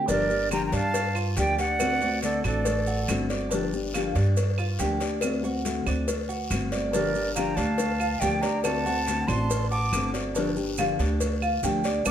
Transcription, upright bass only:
0.08 0.69 G1 medium
0.72 1.33 G2 medium
1.37 2.38 D2 medium
2.44 3.04 A1 medium
3.08 4.09 G1 medium
4.16 4.76 G2 loud
4.79 5.80 D2 medium
5.86 6.47 D2 medium
6.50 7.51 G1 medium
7.57 8.17 D2 medium
8.21 9.22 D2 medium
9.28 9.88 A1 loud
9.92 10.93 G1 medium
10.99 11.59 D2 loud
11.63 12.03 D2 medium
12.06 12.11 D2 medium

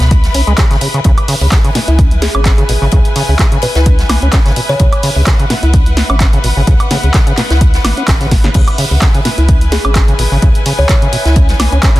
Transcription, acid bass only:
0.00 0.13 B2 medium
0.11 0.25 C#4 loud
0.24 0.30 E3 medium
0.35 0.42 C#4 medium
0.47 0.53 G#3 loud
0.58 0.65 C#3 medium
0.71 0.77 C#3 medium
0.81 0.88 C#3 medium
0.94 1.00 C#3 medium
1.05 1.12 C#3 loud
1.28 1.35 C#3 medium
1.41 1.47 C#3 medium
1.52 1.59 C#3 medium
1.65 1.70 C#3 loud
1.75 1.79 B2 medium
1.88 2.00 E4 medium
1.99 2.13 C#4 loud
2.11 2.17 E3 medium
2.35 2.41 C#4 medium
2.45 2.52 C#4 medium
2.58 2.64 C#3 medium
2.69 2.73 B2 medium
2.82 2.88 C#3 loud
2.92 2.99 C#3 loud
3.16 3.23 C#3 loud
3.29 3.34 C#3 medium
3.39 3.46 C#3 medium
3.52 3.58 C#3 loud
3.63 3.67 B2 medium
3.76 3.88 E4 medium
3.86 4.01 C#4 loud
3.99 4.05 E3 medium
4.22 4.28 C#4 medium
4.33 4.40 C#4 medium
4.46 4.52 C#3 medium
4.57 4.61 B2 medium
4.69 4.75 C#3 loud
4.80 4.87 C#3 loud
5.03 5.10 C#3 loud
5.16 5.22 C#3 medium
5.27 5.34 C#3 medium
5.40 5.45 C#3 loud
5.50 5.54 B2 medium
5.63 5.75 E4 medium
5.74 5.88 C#4 loud
5.86 5.92 E3 medium
6.10 6.16 C#4 medium
6.21 6.28 C#4 medium
6.33 6.39 C#3 medium
6.44 6.48 B2 medium
6.57 6.63 C#3 loud
6.67 6.74 C#3 loud
6.91 6.98 C#3 loud
7.04 7.10 C#3 medium
7.14 7.21 C#3 medium
7.27 7.33 C#3 loud
7.38 7.42 B2 medium
7.51 7.63 E4 medium
7.61 7.75 C#4 loud
7.74 7.80 E3 medium
7.97 8.03 C#4 medium
8.08 8.15 C#4 medium
8.21 8.27 C#3 medium
8.32 8.36 B2 medium
8.44 8.50 C#3 loud
8.55 8.62 C#3 loud
8.78 8.85 C#3 medium
8.91 8.97 C#3 medium
9.02 9.09 C#3 medium
9.15 9.20 C#3 loud
9.25 9.29 B2 medium
9.38 9.50 E4 medium
9.49 9.63 C#4 loud
9.61 9.67 E3 medium
9.85 9.91 C#4 medium
9.96 10.03 C#4 medium
10.08 10.14 C#3 medium
10.19 10.23 B2 medium
10.32 10.38 C#3 loud
10.43 10.49 C#3 loud
10.66 10.73 C#3 loud
10.79 10.84 C#3 medium
10.89 10.96 C#3 medium
11.02 11.08 C#3 loud
11.13 11.17 B2 medium
11.25 11.38 E4 medium
11.36 11.50 C#4 loud
11.49 11.55 E3 medium
11.72 11.78 C#4 medium
11.83 11.90 C#4 medium
11.96 12.00 C#3 loud

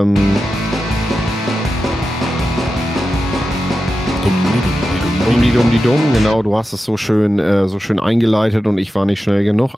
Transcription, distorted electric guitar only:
0.16 0.33 A2 medium
0.16 0.34 E3 loud
0.16 0.34 A3 loud
0.34 0.52 A2 medium
0.34 0.53 E3 medium
0.34 0.53 A3 medium
0.53 0.70 A2 medium
0.53 0.71 E3 medium
0.53 0.72 A3 medium
0.72 0.88 A2 medium
0.72 0.88 E3 medium
0.72 0.89 A3 medium
0.89 1.07 A2 medium
0.89 1.07 E3 medium
0.89 1.08 A3 medium
1.08 1.25 A2 medium
1.08 1.26 E3 medium
1.08 1.26 A3 medium
1.27 1.44 A2 medium
1.27 1.45 E3 medium
1.27 1.45 A3 medium
1.45 1.64 A2 medium
1.45 1.64 E3 medium
1.45 1.64 A3 medium
1.64 1.82 E2 loud
1.64 1.82 B2 loud
1.64 1.83 E3 loud
1.83 2.00 E2 medium
1.83 2.02 B2 medium
1.83 2.02 E3 medium
2.02 2.20 E2 medium
2.02 2.21 B2 medium
2.02 2.21 E3 medium
2.21 2.38 E2 medium
2.21 2.39 B2 medium
2.21 2.39 E3 loud
2.39 2.56 E2 medium
2.39 2.57 B2 medium
2.39 2.57 E3 loud
2.57 2.75 E2 medium
2.57 2.75 B2 medium
2.57 2.76 E3 medium
2.76 2.94 E2 medium
2.76 2.94 B2 medium
2.76 2.95 E3 medium
2.94 3.12 F#2 loud
2.94 3.13 C#3 medium
2.94 3.14 F#3 loud
3.13 3.30 F#2 medium
3.13 3.31 C#3 loud
3.13 3.33 F#3 medium
3.32 3.49 F#2 medium
3.32 3.49 C#3 medium
3.32 3.51 F#3 medium
3.50 3.68 F#2 medium
3.50 3.69 C#3 medium
3.50 3.70 F#3 medium
3.69 3.86 F#2 medium
3.69 3.87 C#3 loud
3.69 3.87 F#3 medium
3.87 4.05 F#2 medium
3.87 4.06 C#3 medium
3.87 4.06 F#3 loud
4.06 4.24 F#2 medium
4.06 4.25 C#3 medium
4.06 4.25 F#3 medium
4.25 4.44 F#2 medium
4.25 4.44 C#3 medium
4.25 4.44 F#3 medium
4.44 4.62 D3 loud
4.44 4.63 A3 loud
4.44 4.63 D4 loud
4.63 4.81 D3 medium
4.63 4.81 A3 medium
4.63 4.82 D4 loud
4.82 5.01 D3 medium
4.82 5.01 A3 medium
4.82 5.02 D4 medium
5.02 5.20 D3 medium
5.02 5.20 A3 medium
5.02 5.21 D4 medium
5.21 5.38 D3 medium
5.21 5.39 A3 medium
5.21 5.39 D4 loud
5.40 5.57 D3 medium
5.40 5.58 A3 medium
5.40 5.58 D4 loud
5.58 5.75 D3 medium
5.58 5.76 A3 medium
5.58 5.77 D4 medium
5.77 5.95 D3 medium
5.77 5.96 A3 medium
5.77 5.97 D4 medium
5.97 6.14 D3 medium
5.97 6.14 A3 medium
5.97 6.15 D4 medium
6.15 6.30 A2 medium
6.15 6.30 E3 medium
6.15 6.31 A3 medium

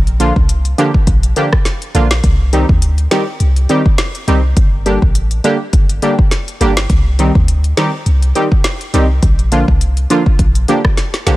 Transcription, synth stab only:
0.20 0.33 D3 medium
0.20 0.33 F3 medium
0.20 0.33 A#3 medium
0.20 0.33 D4 medium
0.20 0.33 F4 loud
0.78 0.91 D3 medium
0.78 0.91 F3 medium
0.78 0.91 A#3 medium
0.78 0.91 D4 medium
0.78 0.91 G4 loud
1.36 1.49 D3 medium
1.36 1.49 F3 medium
1.36 1.49 A#3 medium
1.36 1.49 D4 medium
1.36 1.49 G4 medium
1.94 2.08 D3 medium
1.94 2.08 F3 medium
1.94 2.08 A#3 medium
1.94 2.08 D4 medium
1.94 2.08 F4 loud
2.53 2.66 D#3 medium
2.53 2.66 G3 medium
2.53 2.66 C4 medium
2.53 2.66 D#4 medium
2.53 2.66 G4 medium
3.11 3.24 D#3 medium
3.11 3.24 G3 medium
3.11 3.24 C4 medium
3.11 3.24 D#4 medium
3.11 3.24 G4 loud
3.69 3.82 D#3 medium
3.69 3.82 G3 medium
3.69 3.82 C4 medium
3.69 3.82 D#4 medium
3.69 3.82 G4 loud
4.27 4.41 D#3 medium
4.27 4.41 G3 medium
4.27 4.41 C4 medium
4.27 4.41 D#4 medium
4.27 4.41 G4 loud
4.86 4.99 D3 medium
4.86 4.99 G3 medium
4.86 4.99 A#3 medium
4.86 4.99 D4 medium
4.86 4.99 G4 medium
5.44 5.57 D3 medium
5.44 5.57 G3 medium
5.44 5.57 A#3 medium
5.44 5.57 D4 medium
5.44 5.57 G4 loud
6.02 6.15 D3 medium
6.02 6.15 G3 medium
6.02 6.15 A#3 medium
6.02 6.15 D4 medium
6.02 6.15 G4 medium
6.61 6.74 D3 medium
6.61 6.74 G3 medium
6.61 6.74 A#3 medium
6.61 6.74 D4 medium
6.61 6.74 G4 loud
7.19 7.32 D#3 medium
7.19 7.32 G3 medium
7.19 7.32 C4 medium
7.19 7.32 D#4 medium
7.19 7.32 G4 medium
7.77 7.90 D#3 medium
7.77 7.90 G3 medium
7.77 7.90 C4 medium
7.77 7.90 D#4 medium
7.77 7.90 G4 loud
8.35 8.48 D#3 medium
8.35 8.48 G3 medium
8.35 8.48 C4 medium
8.35 8.48 D#4 medium
8.35 8.48 G4 medium
8.94 9.07 D#3 medium
8.94 9.07 G3 medium
8.94 9.07 C4 medium
8.94 9.07 D#4 medium
8.94 9.07 G4 loud
9.52 9.65 D3 medium
9.52 9.65 F3 medium
9.52 9.65 A#3 medium
9.52 9.65 D4 medium
9.52 9.65 F4 medium
10.10 10.23 D3 medium
10.10 10.23 F3 medium
10.10 10.23 A#3 medium
10.10 10.23 D4 medium
10.10 10.23 F4 loud
10.68 10.81 D3 medium
10.68 10.81 F3 medium
10.68 10.81 A#3 medium
10.68 10.81 D4 medium
10.68 10.82 G4 medium
11.26 11.36 D3 medium
11.26 11.36 F3 medium
11.26 11.36 A#3 medium
11.26 11.36 D4 medium
11.26 11.36 G4 loud

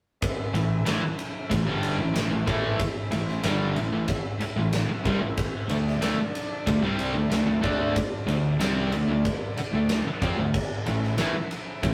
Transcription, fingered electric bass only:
0.54 0.84 A1 medium
0.85 1.01 A1 medium
1.03 muted fingered electric bass stroke soft
1.51 1.66 A1 medium
1.67 1.97 G1 medium
1.98 2.14 A1 medium
2.14 2.30 A1 medium
2.31 2.46 A1 medium
2.48 2.78 A1 medium
2.79 muted fingered electric bass stroke soft
3.10 3.41 A1 medium
3.44 3.74 G1 medium
3.75 3.91 A1 medium
3.91 4.07 A1 medium
4.40 muted fingered electric bass stroke soft
4.56 4.86 A1 medium
4.87 muted fingered electric bass stroke soft
5.06 5.19 C2 medium
5.19 5.35 A1 medium
5.68 5.99 D2 medium
6.01 6.17 D2 medium
6.17 muted fingered electric bass stroke soft
6.67 6.81 D2 medium
6.82 7.12 C2 medium
7.14 7.29 D2 medium
7.30 7.45 D2 medium
7.47 7.62 D2 medium
7.63 7.93 D2 medium
7.96 muted fingered electric bass stroke soft
8.27 8.57 D2 medium
8.59 8.90 C2 medium
8.92 9.07 D2 medium
9.08 9.23 D2 medium
9.58 muted fingered electric bass stroke soft
9.74 10.03 D2 medium
10.06 muted fingered electric bass stroke soft
10.22 10.36 F2 medium
10.38 10.53 D2 medium
10.87 11.16 A1 medium
11.19 11.33 A1 medium
11.35 muted fingered electric bass stroke soft
11.83 11.93 A1 medium

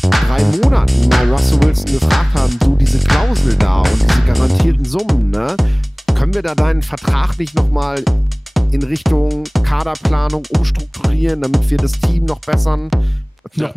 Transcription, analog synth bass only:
0.03 0.11 F#2 loud
0.38 0.50 G#2 loud
0.63 1.22 C2 loud
1.37 1.72 C2 medium
1.77 1.96 G1 medium
2.02 2.10 D#2 loud
2.37 2.48 F#1 loud
2.61 3.21 F#1 medium
3.36 3.70 F#1 medium
3.75 3.94 C#2 medium
4.00 4.26 A1 loud
4.25 4.33 F#2 medium
4.35 4.47 C#2 medium
4.50 4.58 F#2 medium

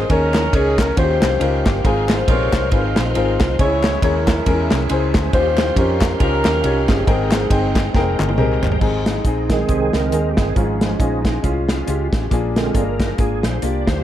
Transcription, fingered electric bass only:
0.10 0.47 D#2 loud
0.53 0.91 C#2 medium
0.97 1.19 D#2 loud
1.22 1.38 C2 medium
1.41 1.62 C#2 medium
1.66 1.82 G1 medium
1.85 2.22 G#1 loud
2.28 2.50 A#1 medium
2.53 2.69 C2 medium
2.72 2.93 G#1 loud
2.97 3.13 A#1 loud
3.16 3.37 G#1 loud
3.41 3.57 C2 medium
3.59 3.96 C#2 loud
4.03 4.40 D#2 medium
4.46 4.68 E2 loud
4.72 4.87 C2 medium
4.91 5.12 C#2 medium
5.15 5.31 D2 medium
5.34 5.71 D#2 loud
5.76 6.14 F2 medium
6.21 6.42 C#2 loud
6.46 6.61 D#2 medium
6.64 6.85 C2 medium
6.89 7.05 G1 medium
7.07 7.44 G#1 loud
7.51 7.88 G1 medium
7.95 8.16 F1 medium
8.20 8.35 G1 medium
8.38 8.59 C2 medium
8.63 8.79 G1 medium
8.81 9.19 G#1 medium
9.25 9.62 A#1 medium
9.69 9.90 C2 medium
9.94 10.10 C#2 medium
10.13 10.34 D#2 medium
10.38 10.54 G1 medium
10.56 10.94 G#1 loud
11.00 11.37 A#1 medium
11.44 11.81 C2 medium
11.88 12.09 C#2 medium
12.13 12.29 A1 medium
12.31 12.69 A#1 loud
12.75 13.12 G1 medium
13.19 13.40 G#1 medium
13.44 13.60 A#1 medium
13.63 13.84 C2 medium
13.87 14.03 D2 medium

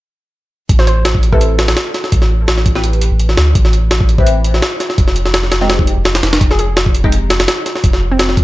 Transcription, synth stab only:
1.33 2.73 C4 medium
1.33 2.73 E4 medium
1.33 2.73 G4 medium
1.33 2.73 B4 loud
2.76 4.16 C4 loud
2.76 4.16 E4 medium
2.76 4.16 G4 medium
2.76 4.16 B4 loud
4.18 4.97 C4 medium
4.18 4.97 E4 medium
4.18 4.97 G4 medium
4.18 4.97 B4 loud
5.61 7.02 G#3 loud
5.61 7.02 C4 medium
5.61 7.02 D#4 medium
5.61 7.02 G4 loud
7.04 8.44 G#3 medium
7.04 8.44 C4 medium
7.04 8.44 D#4 medium
7.04 8.44 G4 loud

